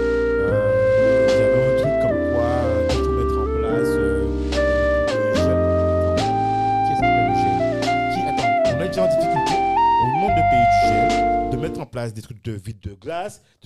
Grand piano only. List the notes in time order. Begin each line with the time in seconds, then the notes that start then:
Already playing: G#3 C4 D4 G4
0.97 A3 C4
1.05 E4
1.09 G4
2.09 C4 D4 E4
3.65 A#3 D4
3.72 D#4
3.77 G4
5.32 A3 C4 D#4
5.37 G4
6.98 C4 D4 F4
7.03 G4
9.18 E4 G4
10.82 A#3 D4 F4 A4